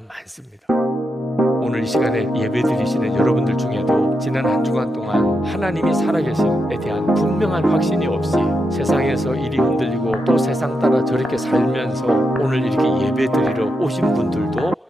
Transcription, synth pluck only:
0.69 1.24 A#3 medium
0.69 1.24 C4 medium
0.69 1.24 D#4 medium
0.69 1.24 G4 loud
1.39 1.82 A#3 medium
1.39 1.82 C4 medium
1.39 1.82 D#4 medium
1.39 1.83 G4 loud
1.94 2.49 A#3 medium
1.94 2.49 C4 medium
1.94 2.49 D#4 medium
1.94 2.49 G4 medium
2.63 3.07 A#3 medium
2.63 3.07 C4 medium
2.63 3.07 D#4 medium
2.63 3.08 A#4 medium
3.19 3.74 A#3 medium
3.19 3.74 C4 medium
3.19 3.74 D#4 medium
3.19 3.74 G4 loud
3.88 4.32 A#3 medium
3.88 4.32 C4 medium
3.88 4.32 D#4 medium
3.88 4.33 G4 loud
4.44 4.99 A#3 medium
4.44 4.99 C4 medium
4.44 4.99 D#4 medium
4.44 4.99 A#4 loud
5.13 5.68 G#3 medium
5.13 5.68 C4 medium
5.13 5.68 D#4 medium
5.13 5.68 F4 loud
5.83 6.27 G#3 medium
5.83 6.27 C4 medium
5.83 6.27 D#4 medium
5.83 6.27 F4 loud
6.39 6.93 G#3 medium
6.39 6.93 C4 medium
6.39 6.93 D#4 medium
6.39 6.93 F4 medium
7.08 7.52 G#3 medium
7.08 7.52 C4 medium
7.08 7.52 D#4 medium
7.08 7.52 F4 medium
7.64 8.18 G#3 medium
7.64 8.18 C4 medium
7.64 8.18 D#4 medium
7.64 8.19 F4 loud
8.33 8.77 G#3 medium
8.33 8.77 C4 medium
8.33 8.77 D#4 medium
8.33 8.77 F4 loud
8.89 9.43 G#3 medium
8.89 9.43 C4 medium
8.89 9.43 D#4 medium
8.89 9.44 F4 loud
9.58 10.13 A#3 medium
9.58 10.13 C4 medium
9.58 10.13 D#4 medium
9.58 10.13 G4 loud
10.28 10.71 A#3 medium
10.28 10.71 C4 medium
10.28 10.71 D#4 medium
10.28 10.72 G4 loud
10.83 11.38 A#3 medium
10.83 11.38 C4 medium
10.83 11.38 D#4 medium
10.83 11.38 G4 loud
11.53 11.96 A#3 medium
11.53 11.96 C4 medium
11.53 11.96 D#4 medium
11.53 11.97 G4 medium
12.08 12.63 A#3 medium
12.08 12.63 C4 medium
12.08 12.63 D#4 medium
12.08 12.63 G4 loud
12.77 13.21 A#3 medium
12.77 13.21 C4 medium
12.77 13.21 D#4 medium
12.77 13.21 G4 loud
13.33 13.88 A#3 medium
13.33 13.88 C4 medium
13.33 13.88 D#4 medium
13.33 13.88 G4 loud
14.02 14.57 G#3 medium
14.02 14.57 C4 medium
14.02 14.57 D#4 medium
14.02 14.57 F4 loud

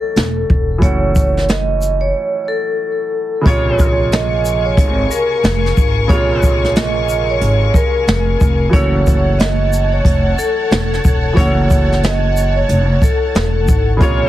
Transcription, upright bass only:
0.16 0.42 E1 medium
0.50 0.82 E1 loud
0.82 2.10 F#1 loud
3.46 4.74 A#1 loud
4.77 5.04 G#1 loud
5.44 5.70 F1 loud
5.77 6.03 G#1 loud
6.09 7.37 A#1 loud
7.41 7.68 G#1 loud
8.07 8.34 F1 loud
8.41 8.67 F1 medium
8.73 10.01 F#1 loud
10.05 10.31 F1 medium
10.71 10.97 E1 medium
11.05 11.31 E1 loud
11.37 12.65 F#1 loud
12.69 12.95 F1 loud
13.35 13.69 E1 loud
13.69 13.95 G#1 medium
14.01 14.28 A#1 loud

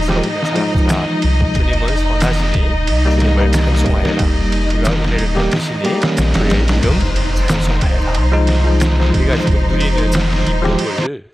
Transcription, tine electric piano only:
0.08 0.27 F3 medium
0.08 0.27 G#3 medium
0.08 0.27 G4 medium
0.54 1.53 F3 medium
0.54 1.54 G#3 medium
0.54 1.55 D#4 medium
3.05 3.34 G3 medium
3.05 3.35 A#3 medium
3.05 3.35 D#4 medium
3.38 5.32 G3 medium
3.38 5.32 A#3 medium
3.38 5.33 D#4 medium
5.35 5.54 G3 medium
5.35 5.55 A#3 medium
5.35 5.55 G4 medium
5.83 5.99 G3 medium
5.83 6.00 A#3 medium
5.83 6.00 G4 medium
6.01 6.81 G3 medium
6.01 6.82 A#3 medium
6.01 6.83 C#4 medium
8.32 8.61 F3 medium
8.32 8.62 G#3 medium
8.32 8.62 D#4 loud
8.64 10.58 F3 medium
8.64 10.59 G#3 medium
8.64 10.60 D#4 medium
10.62 10.81 F3 medium
10.62 10.82 G#3 medium
10.62 10.82 G4 medium

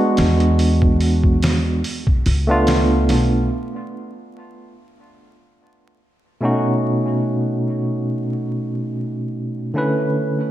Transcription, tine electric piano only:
0.00 1.81 G#3 medium
0.00 1.81 B3 medium
0.00 1.82 D4 medium
0.00 1.83 F#4 medium
2.47 3.48 A3 medium
2.47 3.48 B3 medium
2.47 3.49 D4 medium
2.47 3.49 F4 loud
6.41 9.70 B2 medium
6.41 9.71 A3 medium
6.41 9.71 C#4 medium
6.41 9.72 D#4 medium
6.45 9.72 F#4 medium
9.74 10.50 D3 medium
9.74 10.50 A3 medium
9.74 10.50 C#4 medium
9.74 10.50 E4 medium
9.78 10.50 B4 medium

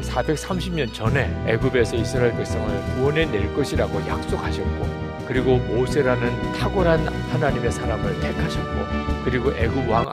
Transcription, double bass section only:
0.00 0.43 B1 soft
0.53 0.98 B1 soft
1.06 1.13 E1 medium
1.25 1.32 E1 soft
1.42 1.50 E1 soft
1.61 1.68 E1 soft
1.80 1.87 E1 medium
1.98 2.04 E1 soft
2.15 2.22 E1 soft
2.32 2.39 E1 soft
2.50 2.57 E1 medium
2.68 2.75 E1 soft
2.85 2.93 E1 soft
3.04 3.12 E1 soft
3.22 3.29 D#2 medium
3.41 3.48 D#2 soft
3.58 3.65 D#2 soft
3.76 3.83 D#2 soft
3.93 4.00 D#2 medium
4.12 4.19 D#2 medium
4.29 4.36 D#2 medium
4.47 4.54 D#2 soft
4.65 4.72 D#2 medium
4.83 4.90 D#2 medium
5.01 5.08 D#2 soft
5.18 5.25 D#2 medium
5.36 5.43 B1 medium
5.54 5.61 B1 medium
5.71 5.78 B1 medium
5.89 5.96 B1 medium
6.07 6.14 B1 medium
6.24 6.31 B1 medium
6.42 6.49 B1 medium
6.60 6.67 B1 medium
6.78 6.85 B1 medium
6.95 7.02 B1 medium
7.13 7.20 B1 medium
7.30 7.37 B1 medium
7.49 7.56 D2 medium
7.68 7.75 D2 medium
7.85 7.92 D2 medium
8.02 8.10 D2 medium
8.19 8.27 D2 medium
8.38 8.45 D2 medium
8.56 8.63 D2 medium
8.73 8.80 D2 medium
8.90 8.97 D2 medium
9.08 9.15 D2 medium
9.26 9.33 D2 medium
9.44 9.51 D2 medium
9.61 10.04 E1 medium

